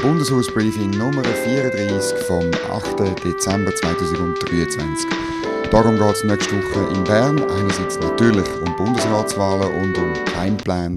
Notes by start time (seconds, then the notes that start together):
Already playing: F#1 G4
0.17 closed hi-hat
0.28 kick, closed hi-hat
0.48 F#1, kick, closed hi-hat
0.60 E4, closed hi-hat
0.81 closed hi-hat
0.93 F4, closed hi-hat
1.13 closed hi-hat
1.21 F1 F3 G#3 C4 D#4 B4, snare, closed hi-hat
1.26 G4 C5
1.45 closed hi-hat
1.57 closed hi-hat
1.77 closed hi-hat
1.87 E1 E3 G3 B3 D4 F#4 B4, closed hi-hat
2.10 closed hi-hat
2.21 E1, kick, closed hi-hat
2.41 closed hi-hat
2.53 snare, closed hi-hat
2.74 closed hi-hat
2.83 E3 G3 B3 D4 G4, closed hi-hat
3.06 closed hi-hat
3.14 F#4, kick, closed hi-hat
3.19 G4
3.38 closed hi-hat
3.50 B1 A4, kick, closed hi-hat
3.71 closed hi-hat
3.82 G4, snare, closed hi-hat
4.03 closed hi-hat
4.15 E1, kick, closed hi-hat
4.36 closed hi-hat
4.47 D2 F#4, kick, closed hi-hat
4.68 closed hi-hat
4.80 E4, closed hi-hat
4.99 C2, closed hi-hat
5.11 snare, closed hi-hat
5.32 closed hi-hat
5.42 G3 A3 C4 D4 E4 A4, kick, closed hi-hat
5.64 C2, kick, closed hi-hat
5.76 closed hi-hat
5.97 closed hi-hat
6.09 closed hi-hat
6.29 F#4, closed hi-hat
6.40 snare, closed hi-hat
6.62 closed hi-hat
6.71 E2 G3 A3 C4 D4 E4 G4, closed hi-hat
6.94 closed hi-hat
7.06 closed hi-hat
7.27 closed hi-hat
7.36 E2 G3 A3 C4 D4 G4, kick, closed hi-hat
7.58 closed hi-hat
7.69 snare, closed hi-hat
7.91 closed hi-hat
8.00 G3 A3 C4 D4 E4, closed hi-hat
8.23 closed hi-hat
8.34 kick, closed hi-hat
8.54 closed hi-hat
8.66 E2 A5, kick, closed hi-hat
8.86 A2 G5, closed hi-hat
8.97 D2 G3 A3 C4 D4 E4 G4 E5, snare, closed hi-hat
9.19 closed hi-hat
9.31 G#1 D5, kick, closed hi-hat
9.51 closed hi-hat
9.62 G1 F#4, kick, closed hi-hat
9.84 closed hi-hat
9.94 G3 A3 B3 D4 F#4, closed hi-hat
10.15 F#1, closed hi-hat
10.26 snare, closed hi-hat
10.48 closed hi-hat
10.59 kick, closed hi-hat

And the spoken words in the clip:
Bundeshausbriefing Nummer 34 vom 8. Dezember 2023. Darum geht es nächste Woche in Bern. Einerseits natürlich um Bundesratswahlen und um Keimplan